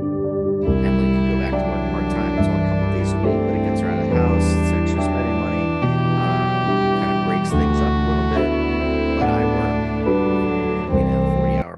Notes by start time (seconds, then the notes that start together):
Already playing: D3 G3 D4 G4 B4 D5
0.02 D4
0.24 D5
0.46 G4
0.67 C2 E3 G3 E4 D5
1.52 F#3 D4 D5 E5 G5
2.37 G2 E3 E5
2.81 G3
3.24 A3 C4 D4 G4 A4 E5
4.10 E2 E3 G3 D4 E4 B4 D5
4.96 F#3 D4 E5 G5
5.39 E3
5.81 B2 E3 G4
6.24 F#3
6.67 G3 D4 G4 E5
7.52 D2 A3 F#4 A4 D5
8.35 B3 D4 E4 F#4 A4 E5
8.80 C4
9.21 A2 B3 D4 F#5
9.65 A3
10.06 G3 D4 F#4 A4 B4
10.49 F#3
10.90 C2 E3 A3 C4 G4 C5 E5